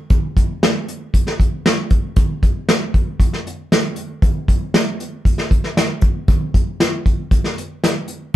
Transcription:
0.10 kick, closed hi-hat
0.37 kick, closed hi-hat
0.63 snare, closed hi-hat
0.88 closed hi-hat
1.14 kick, closed hi-hat
1.27 snare
1.40 kick, closed hi-hat
1.66 snare, closed hi-hat
1.90 kick, closed hi-hat
2.16 kick, closed hi-hat
2.43 kick, closed hi-hat
2.69 snare, closed hi-hat
2.94 kick, closed hi-hat
3.20 kick, closed hi-hat
3.33 snare
3.47 closed hi-hat
3.72 snare, closed hi-hat
3.96 closed hi-hat
4.22 kick, closed hi-hat
4.48 kick, closed hi-hat
4.74 snare, closed hi-hat
5.00 closed hi-hat
5.25 kick, closed hi-hat
5.38 snare
5.51 kick, closed hi-hat
5.64 snare
5.77 snare, closed hi-hat
6.01 kick, closed hi-hat
6.28 kick, closed hi-hat
6.54 kick, closed hi-hat
6.80 snare, closed hi-hat
7.06 kick, closed hi-hat
7.31 kick, closed hi-hat
7.44 snare
7.58 closed hi-hat
7.84 snare, closed hi-hat
8.08 closed hi-hat

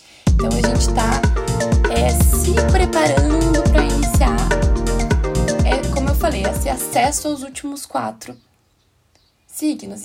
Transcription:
0.27 G1 A#2 F4, kick, closed hi-hat, low conga, maracas
0.39 G4, high conga, maracas
0.51 open hi-hat, low conga
0.63 F4 A4 A#4 D5, cross-stick, closed hi-hat, high conga, maracas
0.75 kick, closed hi-hat, maracas
0.88 F4, high conga, maracas
0.99 F4 A4 A#4, open hi-hat
1.12 F5, closed hi-hat, maracas
1.23 kick, cross-stick, closed hi-hat, maracas
1.36 F4 G4 A4 A#4, maracas
1.48 A#1, open hi-hat, mid tom, low conga
1.60 D5, closed hi-hat, high conga, maracas
1.72 kick, closed hi-hat, maracas
1.84 F4 A4 A#4, cross-stick, maracas
1.96 D2, open hi-hat, mid tom, low conga
2.09 F5, closed hi-hat, maracas
2.20 kick, closed hi-hat, maracas
2.33 G4, high conga, maracas
2.44 open hi-hat, low conga
2.57 F4 A4 A#4 D5, cross-stick, closed hi-hat, high conga, maracas
2.69 kick, closed hi-hat, maracas
2.82 F4, high conga, maracas
2.93 F4 A4 A#4, open hi-hat
3.06 F5, closed hi-hat, mid tom, maracas
3.17 G1, kick, cross-stick, closed hi-hat, maracas
3.30 F4 G4 A4 A#4, maracas
3.41 open hi-hat, mid tom
3.54 D5, closed hi-hat, maracas
3.65 G1, kick, closed hi-hat, high conga, maracas
3.78 F4 A4 A#4, cross-stick, maracas
3.90 open hi-hat, high conga
4.03 F5, closed hi-hat, maracas
4.14 F1 D#3 A#3, kick, closed hi-hat, low conga, maracas
4.27 G4, high conga, maracas
4.38 open hi-hat, low conga
4.51 D#4 G4 A#4 D5, cross-stick, closed hi-hat, high conga, maracas
4.62 kick, closed hi-hat, maracas
4.75 F4, high conga, maracas
4.87 D#4 G4 A#4, open hi-hat
4.99 F5, closed hi-hat, maracas
5.10 kick, cross-stick, closed hi-hat, maracas
5.24 D#4 G4 C5, maracas
5.35 A#1, open hi-hat, mid tom, low conga
5.48 D5, closed hi-hat, high conga, maracas
5.59 kick, closed hi-hat, maracas
5.72 D#4 F4 G4 D5, cross-stick, maracas
5.83 C2, open hi-hat, mid tom, low conga
5.96 F5, closed hi-hat, maracas
6.07 kick, closed hi-hat, maracas
6.19 G4, high conga, maracas
6.31 open hi-hat, low conga
6.44 D#4 G4 A#4 D5, cross-stick, closed hi-hat, high conga, maracas
6.56 kick, closed hi-hat, maracas
6.69 F4, high conga, maracas
6.80 D#4 G4 A#4, open hi-hat
6.93 F5, closed hi-hat, mid tom, maracas
7.04 F1, kick, cross-stick, closed hi-hat, maracas
7.17 D#4 G4 C5, maracas
7.28 open hi-hat, mid tom
7.41 D5, closed hi-hat, maracas
7.52 F1, kick, closed hi-hat, high conga, maracas
7.65 D#4 F4 G4 D5, cross-stick, maracas
7.77 open hi-hat, high conga
7.90 F5, closed hi-hat, maracas

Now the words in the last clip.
Então a gente está é, se preparando para iniciar, é, como eu falei, esse acesso aos últimos quatro signos.